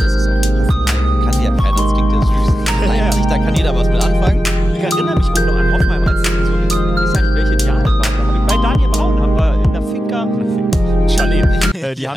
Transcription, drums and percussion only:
0.43 closed hi-hat medium
0.69 kick medium
0.88 clap loud
0.88 closed hi-hat medium
1.33 closed hi-hat medium
1.59 kick medium
1.77 closed hi-hat medium
2.22 kick medium
2.48 kick medium
2.67 clap loud
2.67 closed hi-hat medium
3.12 closed hi-hat medium
3.56 kick loud
3.56 closed hi-hat medium
4.01 closed hi-hat medium
4.27 kick medium
4.46 clap loud
4.46 closed hi-hat medium
4.91 closed hi-hat medium
5.17 kick medium
5.36 closed hi-hat medium
5.80 kick medium
6.06 kick medium
6.25 clap loud
6.25 closed hi-hat medium
6.70 closed hi-hat medium
7.15 kick loud
7.15 closed hi-hat medium
7.59 closed hi-hat medium
7.85 kick medium
8.04 clap loud
8.04 closed hi-hat medium
8.49 closed hi-hat medium
8.75 kick medium
8.94 closed hi-hat medium
9.39 kick medium
9.65 kick medium
10.73 kick loud
10.73 closed hi-hat medium
11.18 closed hi-hat medium
11.43 kick medium
11.62 clap loud
11.62 closed hi-hat medium

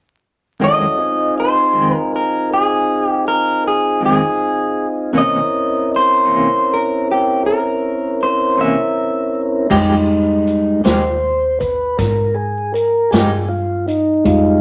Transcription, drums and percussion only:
9.71 kick medium
9.71 crash medium
10.47 closed hi-hat soft
10.84 snare medium
10.84 closed hi-hat medium
11.60 kick medium
11.60 closed hi-hat soft
11.99 kick loud
11.99 snare soft
11.99 closed hi-hat medium
12.75 closed hi-hat soft
13.12 snare medium
13.12 closed hi-hat medium
13.88 closed hi-hat medium
14.25 kick medium
14.25 closed hi-hat medium

